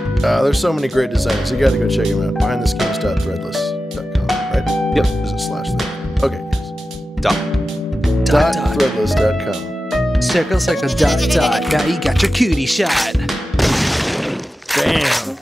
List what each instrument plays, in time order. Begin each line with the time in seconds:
Already playing: tine electric piano D#3 G#3 C#4 F#4 B4, grand piano B4
0.05 upright bass G#1
0.17 kick, closed hi-hat
0.53 kick, closed hi-hat
0.78 closed hi-hat
0.91 tine electric piano D#5, muted upright bass stroke, closed hi-hat
1.15 upright bass F#1, tine electric piano C#5, kick
1.30 snare, clap, closed hi-hat
1.54 upright bass F#1, tine electric piano B4
1.66 upright bass A1, tine electric piano E3 A3 D4 G4, kick, closed hi-hat
1.71 tine electric piano B4
2.05 closed hi-hat
2.36 grand piano G5
2.40 grand piano F#5, kick, closed hi-hat
2.66 upright bass D2, kick
2.79 grand piano E5, muted upright bass stroke, snare, clap, closed hi-hat
3.04 upright bass E2
3.17 kick, closed hi-hat
3.53 grand piano D5, closed hi-hat
3.91 muted upright bass stroke, closed hi-hat
4.15 upright bass B1, kick
4.29 grand piano F#5, muted upright bass stroke, snare, clap, closed hi-hat
4.54 upright bass A1, kick
4.66 tine electric piano E3 A3 D4 G4, grand piano G5, closed hi-hat
4.70 tine electric piano B4
4.92 upright bass G1
5.04 upright bass A1, kick, closed hi-hat
5.41 closed hi-hat
5.67 upright bass B1
5.79 muted upright bass stroke, snare, clap, closed hi-hat
6.04 upright bass E2
6.17 kick, closed hi-hat
6.53 kick, closed hi-hat
6.78 closed hi-hat
6.91 muted upright bass stroke, closed hi-hat
7.17 upright bass D2
7.30 tine electric piano E3 A3 D4 G4 D5, muted upright bass stroke, snare, clap, closed hi-hat
7.54 upright bass D2, kick
7.68 closed hi-hat
7.92 upright bass A1
8.03 upright bass B1, tine electric piano F#3 B3 E4 A4, kick, closed hi-hat
8.08 tine electric piano C#5
8.40 grand piano G#5, kick, closed hi-hat
8.66 upright bass C#2, kick, closed hi-hat
8.80 muted upright bass stroke, snare, clap, closed hi-hat
9.04 upright bass F#1
9.11 grand piano D#5
9.17 grand piano E5, kick, closed hi-hat
9.53 closed hi-hat
9.91 upright bass B1, grand piano D#5, closed hi-hat
10.15 upright bass B2, kick
10.30 muted upright bass stroke, snare, clap, closed hi-hat
10.54 upright bass B1, kick
10.68 grand piano C#5, closed hi-hat
10.92 upright bass A1
11.03 upright bass B1, tine electric piano F#3 B3 E4 A4, grand piano E5, kick, closed hi-hat
11.08 tine electric piano B4
11.40 grand piano F#5, closed hi-hat
11.67 upright bass C#2
11.79 muted upright bass stroke, snare, clap, closed hi-hat
12.04 upright bass F#1
12.16 kick, closed hi-hat
12.52 kick, closed hi-hat
12.78 closed hi-hat
12.90 muted upright bass stroke, closed hi-hat
13.15 upright bass E1, kick
13.30 muted upright bass stroke, snare, clap, closed hi-hat
13.54 upright bass E1, kick
13.68 closed hi-hat